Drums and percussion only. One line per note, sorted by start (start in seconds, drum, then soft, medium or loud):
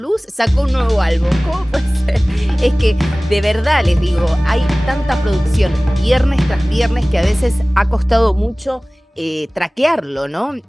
0.47 kick loud
0.47 closed hi-hat medium
0.68 closed hi-hat medium
0.80 cross-stick medium
0.89 closed hi-hat medium
1.10 closed hi-hat medium
1.23 snare soft
1.32 snare loud
1.32 closed hi-hat medium
1.53 closed hi-hat medium
1.74 cross-stick medium
1.74 closed hi-hat medium
1.95 closed hi-hat medium
2.16 kick loud
2.16 closed hi-hat medium
2.28 snare soft
2.37 closed hi-hat medium
2.49 cross-stick medium
2.58 closed hi-hat medium
2.79 kick medium
2.79 closed hi-hat medium
3.01 snare loud
3.01 closed hi-hat medium
3.13 cross-stick medium
3.22 closed hi-hat medium
3.43 closed hi-hat medium
3.64 closed hi-hat medium
3.85 kick loud
3.85 closed hi-hat medium
3.97 high bongo soft
3.97 high conga medium
4.06 closed hi-hat medium
4.17 cross-stick medium
4.17 high bongo soft
4.17 low conga medium
4.27 closed hi-hat medium
4.39 high conga medium
4.49 closed hi-hat medium
4.61 snare soft
4.69 snare loud
4.69 closed hi-hat medium
4.69 high conga medium
4.91 closed hi-hat medium
5.03 high conga medium
5.12 cross-stick medium
5.12 closed hi-hat medium
5.32 closed hi-hat medium
5.32 high conga loud
5.46 high bongo medium
5.54 kick loud
5.54 closed hi-hat medium
5.66 snare soft
5.66 high conga loud
5.75 closed hi-hat soft
5.87 cross-stick soft
5.87 high bongo medium
5.87 low conga medium
5.96 closed hi-hat medium
6.08 high conga medium
6.17 kick medium
6.17 closed hi-hat medium
6.38 snare loud
6.38 closed hi-hat medium
6.38 high conga medium
6.51 cross-stick soft
6.60 closed hi-hat medium
6.72 high conga medium
6.81 closed hi-hat medium
7.02 closed hi-hat medium
7.02 high conga loud
7.23 kick loud
7.23 snare loud
7.23 open hi-hat loud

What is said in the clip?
Luz, sacó un nuevo álbum. ¿Cómo puede ser? Es que de verdad les digo, hay tanta producción viernes tras viernes que a veces ha costado mucho eh, traquearlo, ¿no?